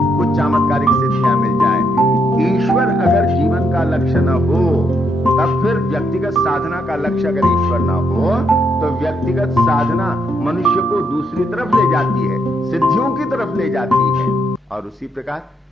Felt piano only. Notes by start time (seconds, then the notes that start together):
Already playing: G2 A#3 D4
0.00 D3
0.18 A#3
0.36 D3
0.56 D4
0.73 D3
0.91 C3
1.09 G3
1.26 A#3
1.44 G3
1.60 E4
1.79 G3
1.97 C3
2.14 G3
2.32 A#3
2.50 G3
2.69 E4
2.87 G3
3.05 F2
3.23 C3
3.42 A3
3.59 C3
3.78 C4
3.97 C3
4.15 F2
4.34 C3
4.53 A3
4.71 C3
4.89 C4
5.07 C3
5.25 C3
5.63 G3
5.99 E4
6.35 G4
7.06 G3
7.43 F2
7.79 C3
8.15 A3
8.51 C4
9.22 C3
9.56 A#2
9.92 F3
10.28 D4
10.63 F4
11.37 F3
11.73 C3
12.10 G3
12.45 C4
12.81 E4
13.55 G3
13.91 C3
14.27 G3